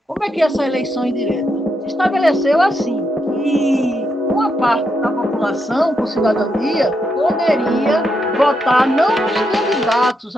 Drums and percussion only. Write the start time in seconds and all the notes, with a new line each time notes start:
0.16 kick, ride
0.27 snare
0.35 snare, ride
0.54 snare, ride
0.64 snare
0.73 snare, ride
0.83 kick
0.92 ride
1.01 snare
1.10 ride
1.29 snare, ride
1.47 snare, ride
1.58 snare
1.66 snare, ride
1.76 snare
1.85 snare, ride
1.96 ride
2.05 snare, ride
2.15 snare
2.23 ride
2.33 snare
2.41 ride
2.52 snare
2.60 ride
2.70 kick
2.79 snare, ride
2.98 ride
3.17 kick, ride
3.27 snare
3.35 snare, ride
3.54 snare, ride
3.65 snare
3.73 snare, ride
3.83 kick
3.92 ride
4.02 snare
4.11 ride
4.29 snare, ride
4.49 ride
4.58 snare
4.66 kick, ride
4.77 snare
4.86 snare, ride
4.95 ride
5.03 snare, ride
5.15 snare
5.23 snare, ride
5.33 snare, ride
5.42 snare, ride
5.52 snare
5.61 ride
5.71 kick
5.79 snare, ride
5.98 snare, ride
6.08 snare
6.16 kick, ride
6.27 snare
6.35 snare, ride
6.54 snare, ride
6.64 snare
6.73 snare, ride
6.83 kick
6.92 ride
7.02 snare
7.10 ride
7.29 snare, ride
7.47 snare, ride
7.58 snare
7.66 snare, ride
7.76 snare
7.85 snare, ride
7.95 ride
8.04 snare, ride
8.13 snare
8.22 ride
8.33 snare
8.41 ride
8.61 ride
8.71 kick
8.79 snare, ride
8.98 ride
9.08 snare
9.16 kick, ride
9.26 snare
9.35 snare, ride
9.53 snare, ride
9.64 snare
9.72 snare, ride
9.83 kick
9.91 ride
10.02 snare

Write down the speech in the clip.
Como é que é essa eleição indireta? Se estabeleceu assim, que uma parte da população com cidadania poderia votar não nos candidatos